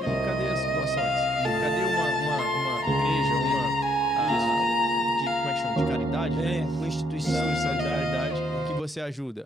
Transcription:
X:1
M:6/8
L:1/8
Q:3/8=42
K:Bbm
V:1 name="Violin"
e2 f =a2 c' | b2 a b2 f | z3 f e c |]
V:2 name="Grand piano"
C,,3 [=A,F]3 | D,,3 [B,F]3 | [E,,DG]3 [E,,CF]3 |]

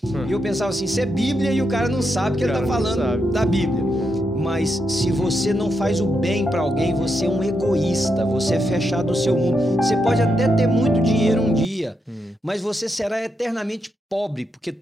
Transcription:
X:1
M:2/4
L:1/16
Q:1/4=72
K:C
V:1 name="Grand piano"
z8 | z8 | z8 | z4 (3B2 c2 f2 |
e2 d2 c2 e2 | d3 c (3c2 d2 g2 | f2 e2 d2 c2 |]
V:2 name="Grand piano" clef=bass
C,, C G, E G,, C G, E | G,,, B, G, F D,, B, G, F | C,, C G, E G,, C G, E | C,, C G, E G,, C G, E |
C,, C G, G G,, C G, G | B,,, D G, G B,, D G, G | A,,, A, E, C E,, A, E, C |]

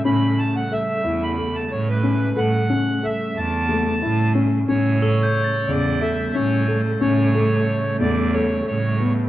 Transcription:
X:1
M:7/8
L:1/16
Q:1/4=90
K:Amix
V:1 name="Crotales"
z12 z2 | z12 z2 | z2 e' g' a'4- a' z4 z | z12 z2 |]
V:2 name="Accordion"
b2 a f e3 b2 a c B3 | f4 e2 a6 z2 | c6 d2 e2 c3 z | c6 d2 c2 c3 z |]
V:3 name="Grand piano"
C4 A2 E2 A4 C2 | A2 C2 A4 A,2 E2 C2 | C2 A4 C,2 A2 C2 A2 | C2 A4 A,2 A4 B,2 |]
V:4 name="String section" clef=bass
[C,G,A,]12- [C,G,A,]2- | [C,G,A,]12- [C,G,A,]2 | [C,G,A,]12- [C,G,A,]2- | [C,G,A,]12- [C,G,A,]2 |]
V:5 name="Cello" clef=bass
A,,2 z4 E,,4 A,,4 | A,,2 z4 E,,4 A,,4 | A,,6 E,,4 A,,4 | A,,6 E,,4 A,,4 |]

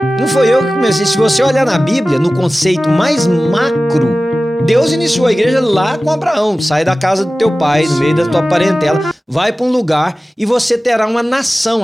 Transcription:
X:1
M:4/4
L:1/16
Q:"Swing 16ths" 1/4=105
K:Cm
V:1 name="Trombone"
G8- G2 C E3 F2- | F z2 E3 B,8- B,2- | B,12 z4 | z2 C4 F4 E4 G F |]
V:2 name="Clean electric guitar" clef=bass
C,2 E,2 F,2 E,2 E,2 D,2 F,2 z2 | C,2 E,2 F,2 E,2 E,2 D,2 F,2 E,2 | C,2 E,2 F,2 E,2 E,2 D,2 z2 E,2 | C,2 z2 F,2 E,2 E,2 D,2 F,2 E,2 |]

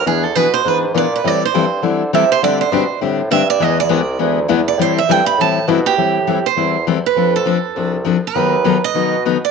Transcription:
X:1
M:4/4
L:1/8
Q:"Swing" 1/4=202
K:Am
V:1 name="Steel-string acoustic guitar"
^G A B c B z d B | d c3 z2 e c | d c3 z2 e d | ^d =d3 z3 d |
c e g b a2 z G- | G3 c3 z B- | B A4 z2 B- | B3 ^d3 z =d |]
V:2 name="Steel-string acoustic guitar"
[E,B,D^G] z [E,B,DG] z [E,B,DG] z [E,B,DG] z | [E,G,CEA] z [E,G,CEA] z [E,G,CEA] z [E,G,CEA] z | [D,G,CDG] z [D,G,CDG] z [D,G,CDG] z [D,G,CDG] z | [E,^G,B,E^G] z [E,G,B,EG] z [E,G,B,EG] z [E,G,B,EG] z |
[E,G,CEA] z [E,G,CEA] z [E,G,CEA] z [E,G,CEA] z | [E,G,CEA] z [E,G,CEA] z [E,G,CEA] z [E,G,CEA] z | [F,CDA] z [F,CDA] z [F,CDA] z [F,CDA] z | [^D,^F,B,^DA] z [D,F,B,DA] z [D,F,B,DA] z [D,F,B,DA] z |]
V:3 name="Bassoon" clef=bass
E,,2 B,,2 ^G,,2 _B,,2 | A,, z G,,2 D,2 C,2 | D,2 B,, B,, A,,2 G,,2 | E,,2 C,,2 D,,2 E,,2 |
A,, A,, G,,2 A,,2 B,,2 | A,,4 E,,4 | F,,4 C,,4 | ^D,,4 B,,4 |]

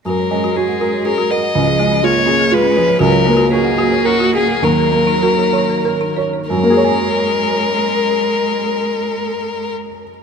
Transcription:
X:1
M:3/4
L:1/16
Q:1/4=102
K:F#
V:1 name="Marimba"
F c c F c f F c c F f f | C G G C G c C G G C c c | F c c F c f F c c F f f | D A A D A c D A A D c c |
z12 | z12 |]
V:2 name="Violin"
A4 G4 A2 d2- | d4 c4 B4 | A4 G4 F2 G2 | A8- A2 z2 |
A12- | A12 |]
V:3 name="Felt piano"
F,,2 G,2 F2 A2 G2 A2 | C,,2 G,2 E2 G2 E2 G2 | C,,2 A,2 F2 G2 A2 G2 | D,,2 A,2 F2 c2 A2 c2 |
[F,,F,A,Gcg]12- | [F,,F,A,Gcg]12 |]
V:4 name="Cello" clef=bass
G,12 | E,4 A,4 G,2 E,2 | F,2 G,2 A,8 | F,8- F,2 z2 |
G,12- | G,12 |]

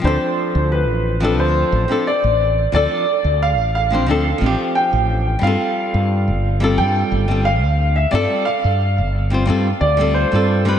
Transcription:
X:1
M:4/4
L:1/16
Q:1/4=89
K:Ddor
V:1 name="Grand piano"
c4 B4 c4 d4 | d4 f2 f4 z2 g4 | f8 g4 f3 e | d2 f8 d2 c4 |]
V:2 name="Nylon-string guitar"
[F,CDA]6- [F,CDA] [F,CDA]4 [F,CDA] z4 | [F,CDA]2 z4 z [F,CDc] [F,CDA] z [F,CDG]6 | [G,CFA]6- [G,CFA] [G,CFA]4 [G,CFA] z4 | [G,CFA]2 z4 z [G,CFc] [G,CFA] z2 [G,CFA]2 [G,CFA]2 [G,CFB] |]
V:3 name="Fretless electric bass" clef=bass
D,, z2 D,,2 A,,,3 D,, z A,,, z2 A,,,2 z | D,, z2 D,,2 A,,,3 D,, z A,,, z2 A,,,2 z | G,, z2 G,,2 G,,,3 G,, z G,,,3 D,,2 z | G,, z2 G,,2 G,,,3 G,, z D,,2 z G,,2 z |]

